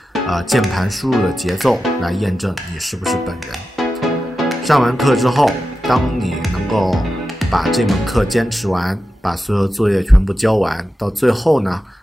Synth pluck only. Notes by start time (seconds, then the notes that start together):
0.15 A3 C#4 F#4 G#4
0.52 A3 C#4 F#4 G#4
1.12 A3 C#4 F#4 G#4
1.84 B3 E4 F#4 G#4
3.06 B3 E4 F#4 B4
3.78 B3 E4 F#4 G#4
4.02 B3 C#4 E4 G#4
4.39 B3 C#4 E4 G#4
4.99 B3 C#4 E4 G#4
5.84 E4 G#4
5.96 B3 D4 E4 G#4
6.93 B3 D4 E4 G#4
7.65 B3 D4 E4 G#4
7.90 A3 C#4 F#4 G#4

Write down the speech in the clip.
呃键盘输入的节奏来验证你是不是本人。上完课之后，当你能够把这门课坚持完，把所有作业全部交完，到最后呢，